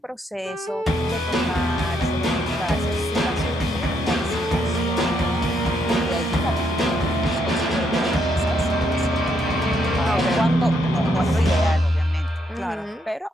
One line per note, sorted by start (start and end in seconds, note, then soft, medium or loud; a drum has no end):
0.44 0.68 G4 medium
0.67 1.13 A4 loud
0.86 1.16 E1 medium
0.86 1.07 E2 medium
0.86 1.08 B2 medium
0.86 1.09 E3 medium
0.86 kick loud
0.86 open hi-hat medium
1.09 1.31 E2 medium
1.09 1.31 B2 medium
1.09 1.32 E3 medium
1.09 1.51 B4 loud
1.09 open hi-hat medium
1.32 1.46 E1 medium
1.32 1.54 E2 medium
1.32 1.54 B2 medium
1.32 1.55 E3 medium
1.32 snare loud
1.32 open hi-hat medium
1.50 1.57 F#4 medium
1.55 1.70 E1 medium
1.55 1.76 E2 medium
1.55 1.77 B2 medium
1.55 1.77 E3 medium
1.55 2.01 G4 medium
1.55 kick medium
1.55 open hi-hat medium
1.78 1.93 E1 medium
1.78 2.00 E2 medium
1.78 2.00 B2 medium
1.78 2.00 E3 medium
1.78 kick medium
1.78 open hi-hat medium
2.00 2.16 E1 medium
2.00 2.23 E2 medium
2.00 2.23 B2 medium
2.00 2.23 E3 medium
2.00 2.47 F#4 medium
2.00 kick medium
2.00 open hi-hat medium
2.23 2.53 B1 medium
2.23 2.46 E2 medium
2.23 2.46 B2 medium
2.23 2.47 E3 medium
2.23 snare medium
2.23 open hi-hat medium
2.45 2.69 E2 medium
2.45 2.69 B2 medium
2.45 2.69 E3 medium
2.45 2.71 E4 medium
2.45 snare soft
2.45 open hi-hat medium
2.68 2.98 C#1 medium
2.68 2.90 C#2 medium
2.68 2.91 G#2 medium
2.68 2.91 C#3 medium
2.68 3.61 G#4 medium
2.68 kick loud
2.68 open hi-hat medium
2.91 3.13 C#2 medium
2.91 3.13 G#2 medium
2.91 3.13 C#3 medium
2.91 open hi-hat medium
3.14 3.44 C#1 medium
3.14 3.36 C#2 medium
3.14 3.36 G#2 medium
3.14 3.36 C#3 medium
3.14 snare loud
3.14 open hi-hat medium
3.37 3.59 C#2 medium
3.37 3.60 G#2 medium
3.37 3.60 C#3 medium
3.37 kick medium
3.37 snare soft
3.37 open hi-hat soft
3.60 3.75 C#1 medium
3.60 3.82 C#2 medium
3.60 3.82 G#2 medium
3.60 3.82 C#3 medium
3.60 kick medium
3.60 open hi-hat medium
3.83 3.97 C#1 medium
3.83 4.05 C#2 medium
3.83 4.05 G#2 medium
3.83 4.06 C#3 medium
3.83 kick medium
3.83 open hi-hat soft
4.06 4.35 C#1 medium
4.06 4.27 C#2 medium
4.06 4.28 G#2 medium
4.06 4.29 C#3 medium
4.06 4.31 G4 medium
4.06 snare medium
4.06 open hi-hat medium
4.28 4.50 C#2 medium
4.28 4.51 G#2 medium
4.28 4.51 C#3 medium
4.28 4.72 A4 loud
4.28 snare soft
4.28 open hi-hat soft
4.51 4.80 A#1 medium
4.51 4.73 A#2 medium
4.51 4.74 F3 medium
4.51 4.74 A#3 medium
4.51 kick loud
4.51 open hi-hat medium
4.73 4.96 A#2 medium
4.73 4.97 F3 medium
4.73 4.97 A#3 medium
4.73 4.99 A#4 medium
4.73 open hi-hat medium
4.96 5.12 A#1 medium
4.96 5.20 A#2 medium
4.96 5.21 F3 medium
4.96 5.21 A#3 medium
4.96 5.42 D5 loud
4.96 snare loud
4.96 open hi-hat medium
5.19 5.34 A#1 medium
5.19 5.41 A#2 medium
5.19 5.42 F3 medium
5.19 5.41 A#3 medium
5.19 kick medium
5.19 open hi-hat medium
5.42 5.57 A#1 medium
5.42 5.64 A#2 medium
5.42 5.65 F3 medium
5.42 5.65 A#3 medium
5.42 6.37 A#4 loud
5.42 kick medium
5.42 open hi-hat medium
5.65 5.80 A#1 medium
5.65 5.87 A#2 medium
5.65 5.88 F3 medium
5.65 5.88 A#3 medium
5.65 kick medium
5.65 open hi-hat medium
5.88 6.16 C1 medium
5.88 6.09 A#2 medium
5.88 6.10 F3 medium
5.88 6.10 A#3 medium
5.88 snare medium
5.88 open hi-hat medium
6.11 6.32 A#2 medium
6.11 6.32 F3 medium
6.11 6.33 A#3 medium
6.11 open hi-hat medium
6.32 6.62 D1 medium
6.32 6.54 D2 medium
6.32 6.55 A2 loud
6.32 6.56 D3 loud
6.32 7.70 F4 medium
6.32 kick loud
6.32 open hi-hat medium
6.56 6.76 D2 medium
6.56 6.77 A2 medium
6.56 6.78 D3 medium
6.56 open hi-hat medium
6.78 7.07 D1 medium
6.78 6.99 D2 medium
6.78 7.00 A2 medium
6.78 7.00 D3 medium
6.78 snare loud
6.78 open hi-hat medium
7.00 7.23 D2 medium
7.00 7.23 A2 medium
7.00 7.24 D3 medium
7.00 kick medium
7.00 open hi-hat medium
7.24 7.38 D1 medium
7.24 7.43 D2 medium
7.24 7.44 A2 loud
7.24 7.45 D3 loud
7.24 kick medium
7.24 snare medium
7.44 7.60 D1 medium
7.44 7.67 D2 medium
7.44 7.68 A2 medium
7.44 7.68 D3 medium
7.44 snare medium
7.58 snare medium
7.68 7.97 D1 medium
7.68 7.89 D2 medium
7.68 7.89 A2 medium
7.68 7.90 D3 medium
7.68 snare medium
7.90 8.12 D2 medium
7.90 8.12 A2 medium
7.90 8.13 D3 medium
7.90 snare medium
8.03 snare medium
8.13 11.37 C1 medium
8.13 11.45 C2 medium
8.13 11.47 G2 loud
8.13 11.47 G3 loud
8.13 11.38 C4 medium
8.13 11.48 D#4 loud
8.13 kick loud
8.13 crash medium
8.17 11.49 C3 loud
8.36 kick medium
8.36 crash soft
8.47 crash soft
8.58 kick medium
8.58 crash soft
8.70 crash soft
8.81 kick medium
8.81 crash soft
8.92 crash soft
9.03 kick medium
9.03 crash soft
9.16 crash soft
9.26 kick medium
9.26 crash soft
9.39 crash soft
9.49 kick medium
9.49 crash soft
9.62 crash soft
9.72 kick medium
9.72 crash soft
9.84 crash soft
9.94 kick medium
9.94 crash soft
10.06 crash soft
10.17 snare medium
10.29 snare medium
10.39 high tom medium
10.49 high tom medium
10.61 high tom medium
10.72 mid tom medium
10.83 mid tom medium
10.93 mid tom medium
11.05 mid tom loud
11.16 mid tom medium
11.27 floor tom medium
11.38 floor tom medium
11.45 11.65 C1 medium
11.45 11.66 C2 medium
11.45 11.68 G2 medium
11.45 11.67 G3 medium
11.45 11.66 C4 medium
11.45 11.68 D#4 medium
11.45 kick loud
11.45 snare medium
11.45 crash loud
11.50 11.68 C3 loud